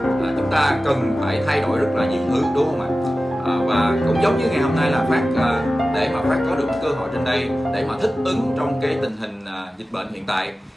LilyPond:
<<
  \new Staff \with { instrumentName = "Upright piano" } { \time 6/8 \key f \minor \tempo 4. = 66 << { r8. g''8 r4. r16 | r8. aes''8 r4. r16 | r8. g''8 r4. r16 | r8. f''8 r4 e''8 r16 |
r8. f''8 r4. r16 | } \\ { c''16 e'16 c''8 e'16 c''16 e'16 g,16 c''16 g''16 e'16 c''16 | c''16 f'16 c''8 f'16 c''16 f'16 c16 c''16 aes''16 f'16 c''16 | c''16 g'16 c''8 g'16 c''16 g'16 e16 c''16 g''16 g'16 c''16 | c''16 a'16 c''8 a'16 c''16 des''16 bes'16 des''8 bes'16 des''16 |
c''16 aes'16 c''8 aes'16 c''16 aes'16 c16 c''16 f''16 aes'16 c''16 | } >> }
  \new Staff \with { instrumentName = "Upright piano" } { \clef bass \time 6/8 \key f \minor c,8 g,4 c'4 c'8 | f,8 c4 c'4 c'8 | e,8 e4 c'4 c'8 | ees,8 c'4 c,8 des'4 |
f,8 c4 c'4 c'8 | }
>>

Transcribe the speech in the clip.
à, chúng ta cần phải thay đổi rất là nhiều thứ đúng không ạ? À, và cũng giống như ngày hôm nay là phát à, để mà phát có được cái cơ hội trên đây để mà thích ứng trong cái tình hình à, dịch bệnh hiện tại